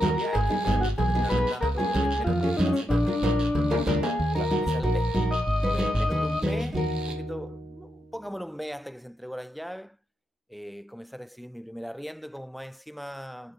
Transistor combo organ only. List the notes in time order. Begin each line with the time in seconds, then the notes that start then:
Already playing: A#4
0.33 G#4
0.65 G#4
0.81 F#4
0.98 G#4
1.29 B4
1.61 A#4
1.78 G#4
2.24 F4
2.41 F4
2.57 D#4
2.73 C#4
2.89 D4
4.03 G#4
4.35 A#4
4.83 A#4
5.31 D#5